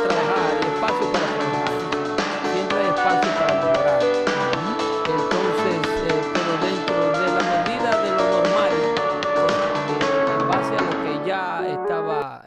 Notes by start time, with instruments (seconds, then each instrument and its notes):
Already playing: clean electric guitar F3 A#3, fm electric piano D4 F4 A4 A#4
0.10 clean electric guitar D4, soft synth lead A#4, snare, tambourine
0.23 fm bass A#1, closed hi-hat
0.36 fm bass E2, clean electric guitar A#3, fm electric piano D4 F4 A#4, soft synth lead A4, open hi-hat
0.49 fm bass D#2, closed hi-hat
0.61 fm bass D2, clean electric guitar F#3 D4, fm electric piano D4 F#4 A4, soft synth lead A4, kick, closed hi-hat
0.76 closed hi-hat
0.88 clean electric guitar F#3, soft synth lead B4, kick, closed hi-hat
1.00 fm bass D2, fm electric piano D4 F#4 A4, closed hi-hat
1.14 clean electric guitar A3, soft synth lead A4, snare, tambourine
1.27 fm bass D2, closed hi-hat
1.40 fm bass D3, clean electric guitar D4, closed hi-hat
1.53 fm electric piano D4 F#4 A4, closed hi-hat
1.67 fm bass D2, clean electric guitar F#3, kick, closed hi-hat
1.80 closed hi-hat
1.91 clean electric guitar A3, fm electric piano D4 F#4 A4, kick, closed hi-hat
2.05 closed hi-hat
2.18 clean electric guitar D4, snare, tambourine
2.31 closed hi-hat
2.43 fm bass G#1, clean electric guitar A3, fm electric piano D4 F#4 A4, open hi-hat
2.57 closed hi-hat
2.70 fm bass G1, clean electric guitar B3 G4, fm electric piano D4 G4 B4, soft synth lead D5, kick, closed hi-hat
2.84 closed hi-hat
2.97 clean electric guitar B3, soft synth lead F#5, closed hi-hat
3.09 fm bass B1, fm electric piano D4 G4 B4, closed hi-hat
3.22 clean electric guitar D4, soft synth lead E5, snare, tambourine
3.36 fm bass G1, closed hi-hat
3.48 fm bass G2, clean electric guitar G4, kick, closed hi-hat
3.61 fm electric piano D4 G4 B4, closed hi-hat
3.74 fm bass G1, clean electric guitar B3, soft synth lead D5, kick, closed hi-hat
3.88 closed hi-hat
4.00 fm electric piano D4 G4 B4, clean electric guitar D4, soft synth lead B4, closed hi-hat
4.14 closed hi-hat
4.27 clean electric guitar G4, soft synth lead B4, snare, tambourine
4.40 fm bass G1, closed hi-hat
4.52 fm bass A1, clean electric guitar E3, fm electric piano D4 E4 A4, soft synth lead A4, kick, open hi-hat
4.67 fm bass A#1, closed hi-hat
4.79 fm bass A1, clean electric guitar E3 A4, soft synth lead A4, closed hi-hat
4.92 closed hi-hat
5.05 clean electric guitar A3, soft synth lead B4, kick, closed hi-hat
5.17 fm bass A1, fm electric piano D4 E4 A4, closed hi-hat
5.31 clean electric guitar D4, soft synth lead A4, snare, tambourine
5.44 fm bass A1, closed hi-hat
5.58 fm bass A2, clean electric guitar A4, closed hi-hat
5.70 fm electric piano D4 E4 A4, closed hi-hat
5.84 fm bass A1, clean electric guitar A3, kick, closed hi-hat
5.97 closed hi-hat
6.09 fm electric piano D4 E4 A4, clean electric guitar D4, kick, closed hi-hat
6.23 closed hi-hat
6.35 clean electric guitar A4, snare, tambourine
6.49 closed hi-hat
6.61 fm bass B1, fm electric piano D4 E4 A4, clean electric guitar D4, open hi-hat
6.75 closed hi-hat
6.87 fm bass A#1, clean electric guitar F3 D4, fm electric piano D4 F4 A#4, soft synth lead D5, kick, closed hi-hat
7.01 closed hi-hat
7.14 clean electric guitar F3, soft synth lead F5, closed hi-hat
7.26 fm bass D2, fm electric piano D4 F4 A#4, closed hi-hat
7.40 clean electric guitar A#3, snare, tambourine
7.53 fm bass A#1, closed hi-hat
7.66 fm bass A#2, clean electric guitar D4, kick, closed hi-hat
7.79 fm electric piano D4 F4 A#4, closed hi-hat
7.92 fm bass A#1, clean electric guitar F3, soft synth lead E5, kick, closed hi-hat
8.06 closed hi-hat
8.18 clean electric guitar A#3, fm electric piano D4 F4 A#4, soft synth lead D5, closed hi-hat
8.32 closed hi-hat
8.45 clean electric guitar D4, snare, tambourine
8.57 fm bass A#1, closed hi-hat
8.70 fm bass E2, clean electric guitar A#3, fm electric piano D4 F4 A#4, soft synth lead A#4, open hi-hat
8.83 fm bass D#2, closed hi-hat
8.95 fm bass D2, clean electric guitar F#3 D4, fm electric piano D4 F#4 A4, soft synth lead D5, kick, closed hi-hat
9.10 closed hi-hat
9.23 clean electric guitar F#3, soft synth lead D5, kick, closed hi-hat
9.35 fm bass D2, fm electric piano D4 F#4 A#4, closed hi-hat
9.43 fm electric piano B4
9.49 clean electric guitar A3, snare, tambourine
9.61 fm bass D2, closed hi-hat
9.75 fm bass D3, clean electric guitar D4, closed hi-hat
9.88 fm electric piano D4 F#4 A4, closed hi-hat
10.01 fm bass A1, clean electric guitar E3, fm electric piano C#4 E4 A4, soft synth lead C#5, kick, snare
10.27 fm bass B1, clean electric guitar A3, fm electric piano C#4 E4 A4, high tom
10.40 high tom
10.53 fm bass A1, clean electric guitar C#4, mid tom
10.79 fm bass D#2, clean electric guitar A3, fm electric piano C#4 E4 A4, floor tom
10.92 floor tom
11.05 fm electric piano A3 D4 F#4 D5
11.58 soft synth lead F#4
11.84 soft synth lead G#4
12.10 soft synth lead A4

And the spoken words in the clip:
trabajar y espacio para trabajar. Sí, señor. Siempre hay espacio para mejorar. Entonces, eh, pero dentro de la medida de lo normal, Sí. Eh, en base a lo que ya estaba